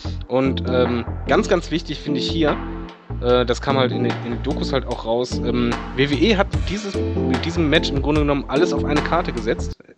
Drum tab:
CC |----------------|----------------|x---------------|
HH |x-x-x-x-x-x-x-x-|x-x-x-x-x-x-x-x-|x-x-x-x-x-x-x-x-|
CP |----x-------x---|----x-------x---|----x-------x---|
BD |----------------|----------------|o------oo-------|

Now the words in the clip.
Und ähm, ganz, ganz wichtig finde ich hier, äh, das kam halt in den, in den, Dokus halt auch raus. Ähm, WWE hat mit, dieses, mit diesem Match im Grunde genommen alles auf eine Karte gesetzt.